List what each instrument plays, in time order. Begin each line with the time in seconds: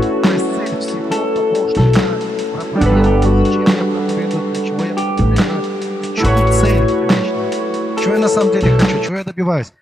Already playing: synth keys A3 C#4 E4 F#4 A4 B4 C#5, clean electric guitar F#4
0.02 closed hi-hat
0.24 snare, clap, closed hi-hat
0.66 closed hi-hat
0.88 closed hi-hat
1.11 clean electric guitar A4, closed hi-hat
1.36 closed hi-hat
1.55 closed hi-hat
1.75 upright bass B1, clean electric guitar A4, snare, closed hi-hat
1.93 snare, clap, closed hi-hat
2.21 closed hi-hat
2.39 closed hi-hat
2.60 closed hi-hat
2.75 synth keys G3 D4
2.81 upright bass G1, synth keys A4 F#5, closed hi-hat
2.86 synth keys B4
3.04 clean electric guitar G4, closed hi-hat
3.22 clean electric guitar F#4, closed hi-hat
3.45 closed hi-hat
3.67 snare, clap, closed hi-hat
4.09 closed hi-hat
4.31 closed hi-hat
4.55 closed hi-hat
4.79 snare, closed hi-hat
4.97 clean electric guitar G4, closed hi-hat
5.18 upright bass A1, closed hi-hat
5.36 snare, clap, closed hi-hat
5.64 closed hi-hat
5.82 closed hi-hat
6.03 closed hi-hat
6.17 synth keys A3 E4
6.23 upright bass A1, synth keys F#4 B4, clean electric guitar F#4, closed hi-hat
6.28 synth keys C#5
6.47 closed hi-hat
6.65 closed hi-hat
6.88 closed hi-hat
7.10 snare, clap, closed hi-hat
7.52 closed hi-hat
7.74 closed hi-hat
7.97 clean electric guitar A4, closed hi-hat
8.22 closed hi-hat
8.41 closed hi-hat
8.61 upright bass B1, clean electric guitar A4, snare, closed hi-hat
8.79 snare, clap, closed hi-hat